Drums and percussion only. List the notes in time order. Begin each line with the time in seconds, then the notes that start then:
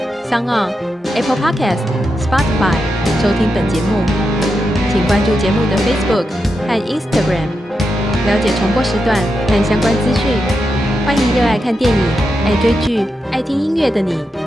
1.04 snare
1.21 snare
1.37 high tom
1.53 high tom
1.71 mid tom
1.87 mid tom
2.04 floor tom
2.21 floor tom
2.38 kick, closed hi-hat
2.73 kick
3.06 snare, closed hi-hat
3.75 closed hi-hat
4.08 kick
4.42 snare, closed hi-hat
4.76 kick
5.09 kick, closed hi-hat
5.77 snare, closed hi-hat
6.29 snare
6.45 kick, closed hi-hat
7.12 snare, closed hi-hat
7.80 kick, closed hi-hat
8.14 kick
8.47 snare, closed hi-hat
8.82 snare
9.15 closed hi-hat
9.49 kick
9.82 snare, closed hi-hat
10.16 kick
10.49 kick, closed hi-hat
11.17 snare, closed hi-hat
11.85 kick, closed hi-hat
12.18 kick
12.52 kick
12.69 kick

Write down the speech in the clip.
SoundOn、Apple Podcast、Spotify 收听本节目。请关注节目的 Facebook 和 Instagram，了解重播时段和相关资讯。欢迎热爱看电影、爱追剧、爱听音乐的你，